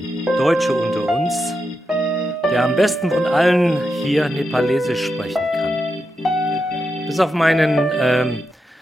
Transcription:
0.02 tonewheel organ F3 A#3 D#4 G#4
0.27 grand piano C5
0.56 tonewheel organ F3 A#3 D#4 G#4
1.08 grand piano F5
1.26 tonewheel organ F3 A#3 D#4 G#4
1.89 tonewheel organ F3 A#3 D#4 A#4, grand piano D#5
2.43 tonewheel organ F3 A#3 D#4 G4, grand piano D5
3.11 tonewheel organ F3 A#3 D#4 G#4, grand piano C5
3.65 tonewheel organ F3 A#3 D#4 G#4
4.04 tonewheel organ E3 A3 D4 G4
4.58 grand piano B4
4.84 tonewheel organ E3 A3 D4 G4
5.36 grand piano E5
5.52 tonewheel organ E3 A3 D4 G4
6.18 tonewheel organ E3 A3 D4 G4
6.25 grand piano F#5
6.71 tonewheel organ E3 A3 D4 G4
7.38 tonewheel organ E3 A3 D4 G4
7.50 grand piano E5
7.77 grand piano D5
7.92 tonewheel organ E3 A3 D4 G4

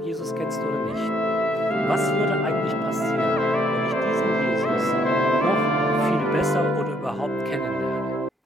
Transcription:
Already playing: french horn A4
0.19 bass trombone A1, trombone C3, french horn A3, trumpet E4, cornet C5
0.94 trombone C3, french horn A3, trumpet E4, cornet E5
1.70 bass trombone B1, trombone D3, french horn G3, trumpet G4, cornet F5
2.44 bass trombone A1, trombone C3, french horn A3, trumpet E4, cornet E5
3.01 cornet F5
3.18 cornet E5
3.38 cornet C5
3.55 cornet D5
3.92 trombone C3, french horn A3, trumpet E4, cornet C5
4.66 bass trombone G1, trombone B2, french horn B3, trumpet E4, cornet E5
5.05 trombone C3, cornet C5
5.41 bass trombone F1, trombone D3, french horn A3, trumpet F4, cornet D5
5.99 cornet A4
6.19 bass trombone G1, trombone D3, french horn G3, trumpet F4, cornet B4
6.98 bass trombone C2, trombone C3, french horn G3, trumpet E4, cornet C5

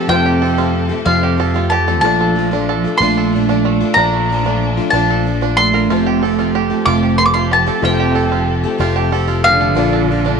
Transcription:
Already playing: upright piano F1 F2 F3 A3 G4 C5, string section F3 C4 G4 A4, five-string banjo G4 A4
0.08 upright piano F1 F2 F3 A3 G4 C5, fingered electric bass F2, steel-string acoustic guitar F2 C3 F3 A3 C4 G4, cello C3, five-string banjo F4, mandolin G5
0.26 five-string banjo G4
0.42 steel-string acoustic guitar F3 A3 C4 G4, five-string banjo A4
0.58 steel-string acoustic guitar F3 A3 C4 G4, five-string banjo F4
0.89 steel-string acoustic guitar F3 A3 C4 G4
1.04 steel-string acoustic guitar F2 C3 F3 A3 C4 G4, fingered electric bass F2, cello C3, five-string banjo F4, mandolin F5
1.23 five-string banjo G4
1.38 steel-string acoustic guitar F3 A3 C4 G4, five-string banjo A4
1.54 steel-string acoustic guitar F3 A3 C4 G4, five-string banjo F4
1.69 cello F3, five-string banjo G4, mandolin A5
1.87 steel-string acoustic guitar F3 A3 C4 G4, five-string banjo A4
2.01 upright piano A#1 A#2 F3 A3 A4, fingered electric bass A#1, steel-string acoustic guitar A#2 F3 A3, string section A#2 D4, cello F3, five-string banjo D4, mandolin A5
2.05 steel-string acoustic guitar D4 F4, upright piano D5
2.21 five-string banjo A4
2.36 steel-string acoustic guitar F3 A3 D4 F4
2.51 steel-string acoustic guitar A3 D4 F4, five-string banjo D4
2.69 five-string banjo A4
2.84 steel-string acoustic guitar A3 D4 F4
2.97 fingered electric bass A#1, steel-string acoustic guitar A#2 F3, cello A3, five-string banjo D4, mandolin C6
3.02 steel-string acoustic guitar A3 D4 F4
3.17 five-string banjo A4
3.33 steel-string acoustic guitar F3 A3 D4 F4
3.49 steel-string acoustic guitar A3 D4 F4, five-string banjo D4
3.65 five-string banjo A3
3.81 steel-string acoustic guitar A3 D4 F4
3.94 upright piano A#1 A#2 F3 A3 F4, fingered electric bass A#1, steel-string acoustic guitar A#2 F3 A3, cello F3, five-string banjo D4, mandolin A#5
3.98 steel-string acoustic guitar F4, upright piano D5
4.13 five-string banjo A3
4.29 steel-string acoustic guitar F3 A3 D4 F4
4.44 steel-string acoustic guitar A3 D4 F4, five-string banjo D4
4.77 steel-string acoustic guitar A3 D4 F4
4.90 fingered electric bass A#1, steel-string acoustic guitar A#2 F3 A3, cello F3, five-string banjo D4, mandolin A5
4.95 steel-string acoustic guitar D4 F4
5.10 five-string banjo A4
5.25 steel-string acoustic guitar F3 A3 D4 F4
5.41 steel-string acoustic guitar A3 D4 F4, five-string banjo D4
5.56 cello A3, five-string banjo A4, mandolin C6
5.73 steel-string acoustic guitar A3 D4 F4, five-string banjo A#4
5.89 fingered electric bass F1, upright piano F1 F2 F3 A3 G4 C5, steel-string acoustic guitar F2 C3 F3 A3 C4 G4, string section F3 C4 G4 A4, five-string banjo F4
6.06 five-string banjo G4
6.22 steel-string acoustic guitar F3 A3 C4 G4, five-string banjo A4
6.38 steel-string acoustic guitar F3 A3 C4 G4, five-string banjo F4
6.55 five-string banjo G4
6.70 steel-string acoustic guitar F3 A3 C4 G4
6.86 fingered electric bass F1, steel-string acoustic guitar F2 C3 F3 A3 C4 G4, cello A3, five-string banjo F4, mandolin D6
7.03 five-string banjo G4
7.17 steel-string acoustic guitar F3 A3 C4 G4, cello A3, mandolin C6
7.25 cello A#3, mandolin D6
7.32 cello A3, steel-string acoustic guitar C4 G4, five-string banjo F4, mandolin C6
7.36 steel-string acoustic guitar F3 A3
7.51 cello F3, five-string banjo G4, mandolin A5
7.67 steel-string acoustic guitar F3 A3 C4 G4, five-string banjo A4
7.81 fingered electric bass F1, upright piano F1 F2 F3 A3 G4 C5, steel-string acoustic guitar F2 C3 F3 A3 C4, cello C3, five-string banjo F4, mandolin G5
7.85 steel-string acoustic guitar G4
8.00 five-string banjo G4
8.15 steel-string acoustic guitar F3 A3 C4 G4, five-string banjo A4
8.31 steel-string acoustic guitar F3 A3 C4 G4, five-string banjo F4
8.64 steel-string acoustic guitar F3 A3 C4 G4
8.79 fingered electric bass F1, steel-string acoustic guitar F2 C3 F3 A3 C4 G4, five-string banjo F4
8.96 five-string banjo G4
9.11 steel-string acoustic guitar F3 A3 C4 G4, five-string banjo A4
9.28 steel-string acoustic guitar F3 A3 C4 G4, five-string banjo F4
9.44 cello D3, five-string banjo G4, mandolin F5
9.59 steel-string acoustic guitar F3 A3 C4 G4, five-string banjo A4
9.75 fingered electric bass A#1, upright piano A#1 A#2 F3 A#3 A4, steel-string acoustic guitar A#2 F3 A3 D4 F4, string section A#2 D4, five-string banjo D4
9.79 upright piano D5
9.93 five-string banjo A4
10.08 steel-string acoustic guitar F3 A3 D4 F4
10.24 steel-string acoustic guitar A3 D4 F4, five-string banjo D4

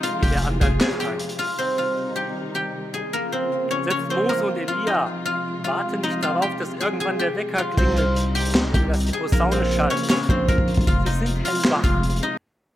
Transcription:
Already playing: string section C3 F3 G#3 F4, guzheng A#3 C4 D#4 A#4 D#5
0.03 guzheng F4 F5, closed hi-hat
0.23 808-style bass F1, guzheng G4 G5, kick, closed hi-hat
0.28 closed hi-hat
0.32 closed hi-hat
0.37 closed hi-hat
0.42 closed hi-hat
0.61 808-style bass F1, guzheng G#4 G#5, kick, closed hi-hat
0.81 guzheng G#4 G#5, snare, clap
0.90 closed hi-hat
1.00 guzheng G4 G5, closed hi-hat
1.19 closed hi-hat
1.29 closed hi-hat
1.39 guzheng F4 F5, open hi-hat
1.58 string section C3 D#3 G3 D#4, guzheng C4 C5
1.78 guzheng F4 F5
2.16 guzheng G4 G5
2.55 guzheng G4 G5
2.94 guzheng G#4 G#5
3.13 string section C#3 F3 A#3 F4, guzheng A#3 A#4
3.32 guzheng C4 C5
3.71 guzheng C#4 C#5
3.90 guzheng C#4 C#5
4.10 guzheng C4 C5
4.29 guzheng A#3 A#4
4.68 string section C3 G#3, guzheng F4 F5
4.87 guzheng D#4 D#5
5.26 guzheng F4 F5
5.64 guzheng F4 F5
6.03 guzheng D#4 D#5
6.23 guzheng F4 F5
6.42 guzheng G4 G5
6.80 guzheng G#4 G#5
7.00 guzheng G#4 G#5
7.19 guzheng G4 G5
7.58 guzheng F4 F5
7.77 808-style bass C2, string section C3 D#3 G3 D#4, guzheng C4 C5, kick, crash
7.97 guzheng F4 F5, closed hi-hat
8.16 closed hi-hat
8.35 guzheng G4 G5, closed hi-hat
8.40 closed hi-hat
8.45 closed hi-hat
8.50 closed hi-hat
8.55 808-style bass C#2, snare, clap
8.65 808-style bass C2
8.74 808-style bass C2, guzheng G4 G5, kick, closed hi-hat
8.94 closed hi-hat
9.00 closed hi-hat
9.07 closed hi-hat
9.13 guzheng G#4 G#5
9.32 808-style bass A#1, string section C#3 F3 A#3 F4, guzheng A#3 A#4, kick, closed hi-hat
9.51 guzheng C4 C5, closed hi-hat
9.71 closed hi-hat
9.90 guzheng C#4 C#5, closed hi-hat
9.97 closed hi-hat
10.03 closed hi-hat
10.10 guzheng C#4 C#5, snare, clap
10.16 closed hi-hat
10.23 closed hi-hat
10.29 808-style bass A#1, guzheng C4 C5, kick
10.48 808-style bass A#1, guzheng A#3 A#4, kick, closed hi-hat
10.58 808-style bass A#1, kick
10.68 closed hi-hat, open hi-hat
10.74 808-style bass A#1, kick, closed hi-hat
10.81 closed hi-hat
10.87 808-style bass F1, string section C3 G#3, guzheng F4 F5, kick, closed hi-hat
11.06 guzheng D#4 D#5, closed hi-hat
11.26 closed hi-hat
11.45 guzheng F4 F5, closed hi-hat
11.50 closed hi-hat
11.55 closed hi-hat
11.60 closed hi-hat
11.65 snare, clap
11.84 808-style bass F1, guzheng F4 F5, kick, closed hi-hat
12.03 closed hi-hat
12.10 closed hi-hat
12.16 closed hi-hat
12.23 guzheng D#4 D#5

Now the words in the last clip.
in der anderen Welt ein. Und selbst Mose und Elia warten nicht darauf, dass irgendwann der Wecker klingelt oder dass die Posaune schallt. Sie sind hellwach.